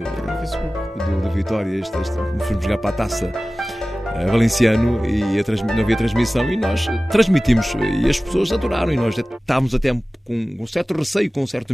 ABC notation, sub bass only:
X:1
M:4/4
L:1/8
Q:1/4=128
K:Am
V:1 name="Sub bass" clef=bass
A,,,4 E,, E,, z2 | D,,4 A,,, A,,, z2 | G,,,4 D,, D,, z2 | A,,,4 E,, E,, z2 |
F,,,4 C,, C,, z2 |]